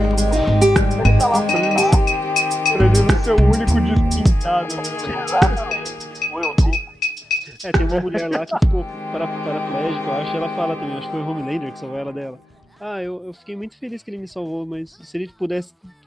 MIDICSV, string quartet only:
0, 0, Header, 1, 2, 480
1, 0, Start_track
1, 0, Key_signature, -4, "major"
1, 0, Tempo, 582524
1, 1584, Time_signature, 4, 2, 24, 8
1, 11296, End_track
2, 0, Start_track
2, 0, Title_t, "String quartet"
2, 0, Program_c, 0, 48
2, 0, Note_on_c, 0, 51, 72
2, 0, Note_on_c, 0, 60, 65
2, 0, Note_on_c, 0, 67, 79
2, 3476, Note_off_c, 0, 67, 0
2, 3479, Note_off_c, 0, 60, 0
2, 3517, Note_on_c, 0, 58, 66
2, 3519, Note_on_c, 0, 68, 78
2, 5399, Note_off_c, 0, 51, 0
2, 5411, Note_off_c, 0, 58, 0
2, 5412, Note_off_c, 0, 68, 0
2, 7113, Note_on_c, 0, 51, 66
2, 7113, Note_on_c, 0, 60, 64
2, 7113, Note_on_c, 0, 67, 77
2, 7115, Note_on_c, 0, 56, 59
2, 9894, Note_off_c, 0, 51, 0
2, 9895, Note_off_c, 0, 56, 0
2, 9895, Note_off_c, 0, 60, 0
2, 9895, Note_off_c, 0, 67, 0
2, 11296, End_track
0, 0, End_of_file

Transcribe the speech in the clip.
ele não ser o único. Deve estar lá Pra ele não ser, pra ele não ser o único despintado, né, mano? Exatamente. O eunuco. É, tem uma mulher lá que ficou para, paraplégica, eu acho, e ela fala também, acho que foi o Homelander que salvou ela dela. Ah, eu, eu fiquei muito feliz que ele me salvou, mas se ele pudesse.